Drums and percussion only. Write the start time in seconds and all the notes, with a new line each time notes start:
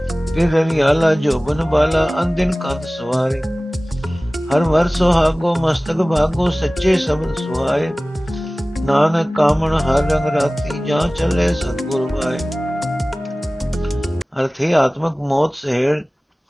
0.10 shaker
0.27 djembe bass, shaker
0.40 shaker
0.70 kick, cross-stick, shaker
0.88 kick, shaker
1.01 shaker
1.31 shaker
1.48 kick, djembe tone, shaker
1.61 cross-stick, shaker
1.91 djembe tone, djembe bass, shaker
2.09 shaker
2.22 kick, shaker
2.39 djembe slap
2.52 shaker
2.69 djembe bass, shaker
2.82 shaker
3.13 shaker
3.30 kick, shaker
3.43 kick, shaker
3.73 kick, djembe slap, djembe tone, shaker
3.91 shaker
4.04 cross-stick, shaker
4.34 djembe slap, djembe bass, shaker
4.51 shaker
4.64 kick, shaker
4.82 djembe slap
4.95 shaker
5.12 djembe bass, shaker
5.25 shaker
5.55 kick, cross-stick, shaker
5.73 kick, shaker
5.86 shaker
6.16 shaker
6.33 kick, djembe tone, shaker
6.46 cross-stick, shaker
6.76 djembe tone, djembe bass, shaker
6.94 shaker
7.07 kick, shaker
7.24 djembe slap
7.37 shaker
7.54 djembe tone, djembe bass, shaker
7.67 shaker
7.98 cross-stick, shaker
8.15 kick, shaker
8.28 kick, shaker
8.58 kick, djembe slap, djembe tone, shaker
8.76 shaker
9.49 kick, closed hi-hat, shaker
9.66 djembe slap
9.79 closed hi-hat, djembe tone, shaker
9.97 closed hi-hat, djembe bass, shaker
10.10 closed hi-hat, shaker
10.40 closed hi-hat, djembe tone, shaker
10.58 kick, closed hi-hat, shaker
10.70 cross-stick, closed hi-hat, shaker
11.01 kick, shaker
11.18 closed hi-hat, shaker
11.31 closed hi-hat, shaker
11.48 closed hi-hat
11.61 djembe bass, shaker
11.78 closed hi-hat, djembe tone, shaker
11.91 closed hi-hat, shaker
12.09 djembe slap
12.22 closed hi-hat, djembe tone, shaker
12.39 closed hi-hat, djembe bass, shaker
12.52 closed hi-hat, shaker
12.82 closed hi-hat, djembe tone, shaker
13.00 kick, closed hi-hat, shaker
13.13 cross-stick, closed hi-hat, shaker
13.43 kick, djembe slap, djembe tone, shaker
13.60 closed hi-hat, shaker
13.73 closed hi-hat, shaker
13.91 closed hi-hat
14.04 djembe slap, djembe tone, djembe bass, shaker